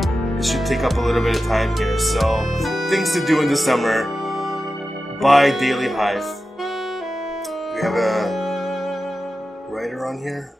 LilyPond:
<<
  \new Staff \with { instrumentName = "Tenor saxophone" } { \time 6/8 \key e \major \tempo 4. = 46 r8 e'8 f'4 a'8 bis'8 | b'4 a'8 g'4 r8 | fis'8. e'16 dis'8 fis'8 e'8 dis'8 | cis'2~ cis'8 r8 | }
  \new Staff \with { instrumentName = "Grand piano" } { \time 6/8 \key e \major <f g bes a'>2. | <e d' g' fis''>2. | <gis fis' ais' b'>2. | <fis e' gis' a'>2. | }
  \new Staff \with { instrumentName = "Tonewheel organ" } { \time 6/8 \key e \major <f bes g' a'>2. | <e g d' fis''>2. | r2. | r2. | }
  \new Staff \with { instrumentName = "Fretless electric bass" } { \clef bass \time 6/8 \key e \major g,,4 a,,4. dis,,8 | r2. | r2. | r2. | }
  \new DrumStaff \with { instrumentName = "Drums" } \drummode { \time 6/8 <hh bd>8 hh8 <hh bd>8 <hh sn>8 hh8 <hh bd>8 | r4. r4. | r4. r4. | r4. r4. | }
>>